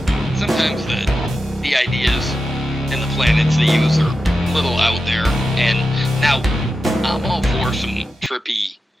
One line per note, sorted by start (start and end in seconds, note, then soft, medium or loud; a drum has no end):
0.07 0.26 C#1 loud
0.07 0.26 C#2 loud
0.07 kick loud
0.27 0.46 C1 medium
0.27 0.47 C2 medium
0.47 0.85 C1 medium
0.47 0.80 C2 medium
0.47 snare loud
0.47 open hi-hat medium
0.86 1.05 C1 medium
0.86 1.06 C2 medium
1.07 1.26 C1 loud
1.07 1.26 C2 loud
1.07 kick loud
1.26 1.64 C1 medium
1.26 1.59 C2 medium
1.26 open hi-hat medium
1.87 2.06 C1 medium
1.87 2.07 C2 medium
2.07 3.23 C#1 loud
2.07 3.25 C#2 loud
2.07 kick loud
2.07 open hi-hat medium
2.87 open hi-hat medium
3.27 4.02 D#1 loud
3.27 4.05 D#2 loud
3.27 kick loud
3.67 snare loud
3.67 open hi-hat medium
4.06 4.24 C1 medium
4.06 4.26 C2 medium
4.26 5.21 F1 loud
4.26 5.24 F2 loud
4.26 kick loud
4.46 open hi-hat medium
5.25 6.21 C1 loud
5.25 6.24 C2 loud
5.25 kick loud
5.25 open hi-hat medium
6.05 open hi-hat medium
6.24 6.43 C1 medium
6.24 6.44 C2 medium
6.44 6.63 C#1 loud
6.44 6.63 C#2 loud
6.44 kick loud
6.63 6.82 C1 medium
6.63 6.83 C2 medium
6.84 7.21 C1 medium
6.84 7.16 C2 medium
6.84 snare loud
6.84 open hi-hat medium
7.24 7.42 C1 medium
7.24 7.43 C2 medium
7.43 7.62 C1 loud
7.43 7.63 C2 loud
7.43 kick loud
7.63 8.01 C1 medium
7.63 7.96 C2 medium
7.63 open hi-hat medium